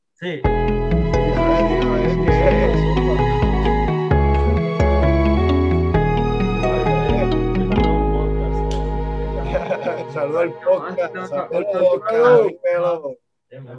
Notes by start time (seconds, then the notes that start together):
0.44 E1 B2 G#4 E5 B5
0.68 G#3
0.91 B1 E3
1.02 E1
1.13 E1 G#4 B4
1.37 B2 E4
1.59 G#3
1.70 F#4
1.82 B3
2.05 E3
2.28 G#1 B2 G#4 G#5 A#5 B5
2.51 G#3
2.74 D#3
2.96 B3 F#4
3.19 B2 G#4
3.42 G#1 G#3
3.54 F#4
3.65 A#3 G#4
3.88 D#3 F#4
4.11 C#2 C#3 G#4 E5 C#6
4.34 G#3
4.45 D#2
4.57 E3
4.79 C#2 G#4 C#5
5.02 C#3 E4
5.25 G#3
5.37 E2 F#4
5.49 C#4
5.71 E3
5.94 D#1 D#3 G#4 A#4 F#5 D#6
6.17 A#3
6.40 F#3
6.63 F#4 D#5
6.86 D#3 G#4
7.09 D#1 A#3
7.21 F#4
7.31 D#4
7.55 F#3
7.72 G#3
7.76 G#1 B2 G#3 A#3 B3 G#4 A#4
7.84 D#4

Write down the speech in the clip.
Sí. Sí, Dale, sí, a ver sí, qué- zumba, zumba. Yo estaba en un podcast, cabrón. Saludos al podcast. No, no, Saludos no, al no, podcast.